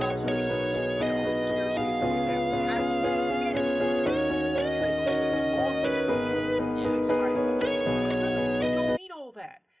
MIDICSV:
0, 0, Header, 1, 3, 480
1, 0, Start_track
1, 0, Key_signature, -6, "minor"
1, 0, Tempo, 508475
1, 1903, Time_signature, 4, 2, 24, 8
1, 8474, End_track
2, 0, Start_track
2, 0, Title_t, "Lead electric guitar"
2, 0, Program_c, 0, 29
2, 17, Note_on_c, 0, 73, 80
2, 77, Note_off_c, 0, 73, 0
2, 267, Note_on_c, 0, 73, 78
2, 964, Note_off_c, 0, 73, 0
2, 968, Note_on_c, 0, 75, 91
2, 1672, Note_on_c, 0, 77, 95
2, 1696, Note_off_c, 0, 75, 0
2, 3309, Note_off_c, 0, 77, 0
2, 3369, Note_on_c, 0, 73, 90
2, 3803, Note_off_c, 0, 73, 0
2, 3844, Note_on_c, 0, 73, 89
2, 4327, Note_off_c, 0, 73, 0
2, 4331, Note_on_c, 0, 75, 98
2, 4764, Note_off_c, 0, 75, 0
2, 4801, Note_on_c, 0, 75, 100
2, 5518, Note_on_c, 0, 71, 73
2, 5533, Note_off_c, 0, 75, 0
2, 6192, Note_off_c, 0, 71, 0
2, 7190, Note_on_c, 0, 73, 91
2, 7647, Note_off_c, 0, 73, 0
2, 7659, Note_on_c, 0, 73, 95
2, 8107, Note_off_c, 0, 73, 0
2, 8140, Note_on_c, 0, 75, 106
2, 8474, Note_off_c, 0, 75, 0
2, 8474, End_track
3, 0, Start_track
3, 0, Title_t, "Grand piano"
3, 0, Program_c, 1, 0
3, 0, Control_c, 1, 64, 127
3, 0, Note_on_c, 1, 35, 80
3, 0, Note_on_c, 1, 47, 81
3, 0, Note_on_c, 1, 59, 95
3, 0, Note_on_c, 1, 63, 87
3, 0, Note_on_c, 1, 66, 86
3, 0, Note_on_c, 1, 68, 99
3, 126, Note_off_c, 1, 59, 0
3, 128, Note_off_c, 1, 63, 0
3, 129, Note_off_c, 1, 66, 0
3, 131, Note_off_c, 1, 68, 0
3, 219, Note_on_c, 1, 59, 65
3, 222, Note_on_c, 1, 63, 65
3, 225, Note_on_c, 1, 66, 61
3, 230, Note_on_c, 1, 70, 72
3, 402, Note_off_c, 1, 59, 0
3, 403, Note_off_c, 1, 63, 0
3, 405, Note_off_c, 1, 66, 0
3, 408, Note_off_c, 1, 70, 0
3, 465, Note_on_c, 1, 59, 70
3, 466, Note_on_c, 1, 63, 60
3, 471, Note_on_c, 1, 66, 57
3, 472, Note_on_c, 1, 71, 76
3, 645, Note_off_c, 1, 59, 0
3, 645, Note_off_c, 1, 63, 0
3, 648, Note_off_c, 1, 66, 0
3, 648, Note_off_c, 1, 71, 0
3, 692, Note_on_c, 1, 59, 61
3, 698, Note_on_c, 1, 63, 62
3, 698, Note_on_c, 1, 66, 58
3, 701, Note_on_c, 1, 68, 71
3, 878, Note_off_c, 1, 59, 0
3, 881, Note_off_c, 1, 63, 0
3, 882, Note_off_c, 1, 66, 0
3, 883, Note_off_c, 1, 68, 0
3, 939, Note_on_c, 1, 59, 83
3, 946, Note_on_c, 1, 63, 85
3, 946, Note_on_c, 1, 68, 89
3, 947, Note_on_c, 1, 66, 76
3, 1122, Note_off_c, 1, 59, 0
3, 1125, Note_off_c, 1, 63, 0
3, 1125, Note_off_c, 1, 68, 0
3, 1126, Note_off_c, 1, 66, 0
3, 1177, Note_on_c, 1, 59, 71
3, 1180, Note_on_c, 1, 63, 65
3, 1183, Note_on_c, 1, 66, 67
3, 1191, Note_on_c, 1, 71, 82
3, 1361, Note_off_c, 1, 59, 0
3, 1362, Note_off_c, 1, 63, 0
3, 1364, Note_off_c, 1, 66, 0
3, 1368, Note_off_c, 1, 71, 0
3, 1411, Note_on_c, 1, 59, 69
3, 1419, Note_on_c, 1, 63, 62
3, 1419, Note_on_c, 1, 66, 64
3, 1423, Note_on_c, 1, 68, 74
3, 1598, Note_off_c, 1, 59, 0
3, 1602, Note_off_c, 1, 63, 0
3, 1602, Note_off_c, 1, 66, 0
3, 1604, Note_off_c, 1, 68, 0
3, 1627, Note_off_c, 1, 35, 0
3, 1628, Note_off_c, 1, 47, 0
3, 1661, Note_on_c, 1, 59, 77
3, 1664, Note_on_c, 1, 63, 69
3, 1668, Note_on_c, 1, 66, 69
3, 1670, Note_on_c, 1, 68, 86
3, 1843, Note_off_c, 1, 59, 0
3, 1844, Note_off_c, 1, 63, 0
3, 1846, Note_off_c, 1, 66, 0
3, 1847, Note_off_c, 1, 68, 0
3, 1901, Note_on_c, 1, 59, 96
3, 1904, Note_on_c, 1, 61, 83
3, 1905, Note_on_c, 1, 49, 62
3, 1907, Note_on_c, 1, 37, 60
3, 1907, Note_on_c, 1, 65, 82
3, 1908, Note_on_c, 1, 68, 94
3, 1915, Control_c, 1, 64, 0
3, 2060, Control_c, 1, 64, 127
3, 2083, Note_off_c, 1, 59, 0
3, 2085, Note_off_c, 1, 61, 0
3, 2086, Note_off_c, 1, 65, 0
3, 2087, Note_off_c, 1, 68, 0
3, 2145, Note_on_c, 1, 59, 64
3, 2151, Note_on_c, 1, 61, 66
3, 2153, Note_on_c, 1, 65, 63
3, 2160, Note_on_c, 1, 71, 70
3, 2325, Note_off_c, 1, 59, 0
3, 2328, Note_off_c, 1, 61, 0
3, 2329, Note_off_c, 1, 65, 0
3, 2333, Note_off_c, 1, 71, 0
3, 2380, Note_on_c, 1, 59, 80
3, 2382, Note_on_c, 1, 61, 71
3, 2389, Note_on_c, 1, 65, 74
3, 2389, Note_on_c, 1, 68, 87
3, 2562, Note_off_c, 1, 59, 0
3, 2563, Note_off_c, 1, 61, 0
3, 2567, Note_off_c, 1, 65, 0
3, 2567, Note_off_c, 1, 68, 0
3, 2622, Note_on_c, 1, 59, 81
3, 2627, Note_on_c, 1, 61, 72
3, 2630, Note_on_c, 1, 65, 76
3, 2635, Note_on_c, 1, 68, 88
3, 2803, Note_off_c, 1, 59, 0
3, 2806, Note_off_c, 1, 61, 0
3, 2807, Note_off_c, 1, 65, 0
3, 2810, Note_off_c, 1, 68, 0
3, 2861, Note_on_c, 1, 59, 102
3, 2867, Note_on_c, 1, 61, 97
3, 2871, Note_on_c, 1, 65, 92
3, 2875, Note_on_c, 1, 68, 117
3, 3043, Note_off_c, 1, 59, 0
3, 3046, Note_off_c, 1, 61, 0
3, 3048, Note_off_c, 1, 65, 0
3, 3050, Note_off_c, 1, 68, 0
3, 3107, Note_on_c, 1, 59, 89
3, 3110, Note_on_c, 1, 61, 81
3, 3113, Note_on_c, 1, 65, 80
3, 3116, Note_on_c, 1, 68, 91
3, 3286, Note_off_c, 1, 59, 0
3, 3287, Note_off_c, 1, 61, 0
3, 3289, Note_off_c, 1, 65, 0
3, 3290, Note_off_c, 1, 68, 0
3, 3345, Note_on_c, 1, 61, 81
3, 3346, Note_on_c, 1, 59, 87
3, 3351, Note_on_c, 1, 65, 74
3, 3353, Note_on_c, 1, 68, 89
3, 3525, Note_off_c, 1, 59, 0
3, 3525, Note_off_c, 1, 61, 0
3, 3528, Note_off_c, 1, 65, 0
3, 3529, Note_off_c, 1, 68, 0
3, 3584, Note_on_c, 1, 59, 95
3, 3586, Note_on_c, 1, 61, 88
3, 3592, Note_on_c, 1, 65, 81
3, 3597, Note_on_c, 1, 68, 103
3, 3765, Note_off_c, 1, 59, 0
3, 3765, Note_off_c, 1, 61, 0
3, 3768, Note_off_c, 1, 65, 0
3, 3771, Note_off_c, 1, 68, 0
3, 3786, Note_off_c, 1, 49, 0
3, 3787, Note_off_c, 1, 37, 0
3, 3825, Note_on_c, 1, 61, 84
3, 3828, Note_on_c, 1, 63, 85
3, 3828, Note_on_c, 1, 66, 77
3, 3832, Note_on_c, 1, 39, 61
3, 3832, Note_on_c, 1, 51, 66
3, 3834, Note_on_c, 1, 70, 83
3, 3835, Note_on_c, 1, 73, 104
3, 3836, Control_c, 1, 64, 0
3, 3996, Control_c, 1, 64, 127
3, 4005, Note_off_c, 1, 61, 0
3, 4006, Note_off_c, 1, 63, 0
3, 4007, Note_off_c, 1, 66, 0
3, 4009, Note_off_c, 1, 70, 0
3, 4010, Note_off_c, 1, 73, 0
3, 4059, Note_on_c, 1, 61, 73
3, 4059, Note_on_c, 1, 63, 66
3, 4064, Note_on_c, 1, 66, 64
3, 4064, Note_on_c, 1, 70, 63
3, 4064, Note_on_c, 1, 73, 72
3, 4242, Note_off_c, 1, 61, 0
3, 4242, Note_off_c, 1, 63, 0
3, 4244, Note_off_c, 1, 66, 0
3, 4244, Note_off_c, 1, 70, 0
3, 4245, Note_off_c, 1, 73, 0
3, 4297, Note_on_c, 1, 61, 71
3, 4301, Note_on_c, 1, 63, 65
3, 4301, Note_on_c, 1, 66, 66
3, 4304, Note_on_c, 1, 70, 61
3, 4308, Note_on_c, 1, 73, 71
3, 4481, Note_off_c, 1, 61, 0
3, 4483, Note_off_c, 1, 63, 0
3, 4483, Note_off_c, 1, 66, 0
3, 4484, Note_off_c, 1, 70, 0
3, 4486, Note_off_c, 1, 73, 0
3, 4541, Note_on_c, 1, 61, 71
3, 4542, Note_on_c, 1, 63, 66
3, 4545, Note_on_c, 1, 66, 58
3, 4546, Note_on_c, 1, 70, 58
3, 4549, Note_on_c, 1, 75, 79
3, 4723, Note_off_c, 1, 61, 0
3, 4723, Note_off_c, 1, 63, 0
3, 4725, Note_off_c, 1, 66, 0
3, 4725, Note_off_c, 1, 70, 0
3, 4727, Note_off_c, 1, 75, 0
3, 4778, Note_on_c, 1, 61, 91
3, 4783, Note_on_c, 1, 63, 83
3, 4787, Note_on_c, 1, 66, 90
3, 4788, Note_on_c, 1, 73, 101
3, 4789, Note_on_c, 1, 70, 80
3, 4961, Note_off_c, 1, 61, 0
3, 4964, Note_off_c, 1, 63, 0
3, 4966, Note_off_c, 1, 66, 0
3, 4966, Note_off_c, 1, 73, 0
3, 4967, Note_off_c, 1, 70, 0
3, 5024, Note_on_c, 1, 61, 78
3, 5026, Note_on_c, 1, 63, 70
3, 5031, Note_on_c, 1, 66, 70
3, 5036, Note_on_c, 1, 70, 66
3, 5038, Note_on_c, 1, 75, 81
3, 5204, Note_off_c, 1, 61, 0
3, 5205, Note_off_c, 1, 63, 0
3, 5208, Note_off_c, 1, 66, 0
3, 5210, Note_off_c, 1, 70, 0
3, 5211, Note_off_c, 1, 75, 0
3, 5267, Note_on_c, 1, 61, 70
3, 5268, Note_on_c, 1, 63, 72
3, 5270, Note_on_c, 1, 70, 63
3, 5274, Note_on_c, 1, 66, 63
3, 5278, Note_on_c, 1, 75, 76
3, 5446, Note_off_c, 1, 61, 0
3, 5446, Note_off_c, 1, 63, 0
3, 5448, Note_off_c, 1, 70, 0
3, 5449, Note_off_c, 1, 66, 0
3, 5451, Note_off_c, 1, 75, 0
3, 5502, Note_on_c, 1, 61, 77
3, 5505, Note_on_c, 1, 66, 71
3, 5507, Note_on_c, 1, 63, 74
3, 5512, Note_on_c, 1, 70, 71
3, 5516, Note_on_c, 1, 73, 87
3, 5684, Note_off_c, 1, 61, 0
3, 5685, Note_off_c, 1, 66, 0
3, 5686, Note_off_c, 1, 63, 0
3, 5688, Note_off_c, 1, 70, 0
3, 5690, Note_off_c, 1, 73, 0
3, 5709, Note_off_c, 1, 39, 0
3, 5710, Note_off_c, 1, 51, 0
3, 5739, Note_on_c, 1, 59, 96
3, 5742, Note_on_c, 1, 68, 85
3, 5743, Note_on_c, 1, 32, 61
3, 5745, Note_on_c, 1, 63, 84
3, 5746, Note_on_c, 1, 44, 63
3, 5747, Note_on_c, 1, 70, 87
3, 5749, Note_on_c, 1, 71, 106
3, 5754, Control_c, 1, 64, 0
3, 5920, Control_c, 1, 64, 127
3, 5922, Note_off_c, 1, 59, 0
3, 5923, Note_off_c, 1, 68, 0
3, 5925, Note_off_c, 1, 63, 0
3, 5926, Note_off_c, 1, 70, 0
3, 5927, Note_off_c, 1, 71, 0
3, 5978, Note_on_c, 1, 59, 68
3, 5980, Note_on_c, 1, 63, 61
3, 5983, Note_on_c, 1, 68, 66
3, 5988, Note_on_c, 1, 70, 60
3, 5990, Note_on_c, 1, 71, 79
3, 6161, Note_off_c, 1, 59, 0
3, 6162, Note_off_c, 1, 63, 0
3, 6164, Note_off_c, 1, 68, 0
3, 6166, Note_off_c, 1, 70, 0
3, 6167, Note_off_c, 1, 71, 0
3, 6219, Note_on_c, 1, 63, 78
3, 6220, Note_on_c, 1, 59, 86
3, 6224, Note_on_c, 1, 68, 79
3, 6224, Note_on_c, 1, 70, 73
3, 6232, Note_on_c, 1, 71, 95
3, 6402, Note_off_c, 1, 59, 0
3, 6402, Note_off_c, 1, 63, 0
3, 6404, Note_off_c, 1, 68, 0
3, 6404, Note_off_c, 1, 70, 0
3, 6408, Note_off_c, 1, 71, 0
3, 6454, Note_on_c, 1, 59, 78
3, 6459, Note_on_c, 1, 68, 69
3, 6460, Note_on_c, 1, 63, 84
3, 6463, Note_on_c, 1, 70, 72
3, 6464, Note_on_c, 1, 71, 92
3, 6639, Note_off_c, 1, 59, 0
3, 6642, Note_off_c, 1, 63, 0
3, 6642, Note_off_c, 1, 68, 0
3, 6644, Note_off_c, 1, 70, 0
3, 6644, Note_off_c, 1, 71, 0
3, 6693, Note_on_c, 1, 59, 104
3, 6693, Note_on_c, 1, 63, 105
3, 6698, Note_on_c, 1, 68, 107
3, 6700, Note_on_c, 1, 71, 127
3, 6701, Note_on_c, 1, 70, 93
3, 6879, Note_off_c, 1, 59, 0
3, 6879, Note_off_c, 1, 63, 0
3, 6881, Note_off_c, 1, 68, 0
3, 6882, Note_off_c, 1, 71, 0
3, 6883, Note_off_c, 1, 70, 0
3, 6941, Note_on_c, 1, 59, 89
3, 6943, Note_on_c, 1, 63, 81
3, 6947, Note_on_c, 1, 68, 82
3, 6948, Note_on_c, 1, 70, 79
3, 6948, Note_on_c, 1, 73, 94
3, 7123, Note_off_c, 1, 59, 0
3, 7124, Note_off_c, 1, 63, 0
3, 7126, Note_off_c, 1, 68, 0
3, 7126, Note_off_c, 1, 70, 0
3, 7126, Note_off_c, 1, 73, 0
3, 7181, Note_on_c, 1, 59, 69
3, 7188, Note_on_c, 1, 63, 65
3, 7188, Note_on_c, 1, 68, 67
3, 7189, Note_on_c, 1, 70, 71
3, 7195, Note_on_c, 1, 71, 81
3, 7363, Note_off_c, 1, 59, 0
3, 7366, Note_off_c, 1, 63, 0
3, 7366, Note_off_c, 1, 68, 0
3, 7367, Note_off_c, 1, 70, 0
3, 7370, Note_off_c, 1, 71, 0
3, 7385, Note_off_c, 1, 32, 0
3, 7386, Note_off_c, 1, 44, 0
3, 7417, Note_on_c, 1, 63, 71
3, 7418, Note_on_c, 1, 59, 82
3, 7418, Note_on_c, 1, 66, 76
3, 7419, Note_on_c, 1, 35, 70
3, 7420, Note_on_c, 1, 47, 70
3, 7424, Note_on_c, 1, 68, 78
3, 7426, Note_on_c, 1, 71, 88
3, 7434, Control_c, 1, 64, 0
3, 7596, Control_c, 1, 64, 127
3, 7804, Note_off_c, 1, 59, 0
3, 7804, Note_off_c, 1, 63, 0
3, 7804, Note_off_c, 1, 66, 0
3, 7807, Note_off_c, 1, 68, 0
3, 7808, Note_off_c, 1, 71, 0
3, 7897, Note_on_c, 1, 59, 69
3, 7902, Note_on_c, 1, 63, 60
3, 7902, Note_on_c, 1, 66, 63
3, 7903, Note_on_c, 1, 71, 85
3, 7904, Note_on_c, 1, 68, 70
3, 8081, Note_off_c, 1, 59, 0
3, 8083, Note_off_c, 1, 63, 0
3, 8083, Note_off_c, 1, 66, 0
3, 8084, Note_off_c, 1, 68, 0
3, 8084, Note_off_c, 1, 71, 0
3, 8141, Note_on_c, 1, 63, 61
3, 8142, Note_on_c, 1, 59, 73
3, 8143, Note_on_c, 1, 66, 58
3, 8147, Note_on_c, 1, 68, 62
3, 8148, Note_on_c, 1, 71, 77
3, 8323, Note_off_c, 1, 59, 0
3, 8323, Note_off_c, 1, 63, 0
3, 8324, Note_off_c, 1, 66, 0
3, 8326, Note_off_c, 1, 68, 0
3, 8326, Note_off_c, 1, 71, 0
3, 8378, Note_on_c, 1, 59, 70
3, 8380, Note_on_c, 1, 63, 65
3, 8385, Note_on_c, 1, 66, 63
3, 8386, Note_on_c, 1, 68, 60
3, 8388, Note_on_c, 1, 71, 81
3, 8474, Note_off_c, 1, 35, 0
3, 8474, Note_off_c, 1, 47, 0
3, 8474, Note_off_c, 1, 59, 0
3, 8474, Note_off_c, 1, 63, 0
3, 8474, Note_off_c, 1, 66, 0
3, 8474, Note_off_c, 1, 68, 0
3, 8474, Note_off_c, 1, 71, 0
3, 8474, End_track
0, 0, End_of_file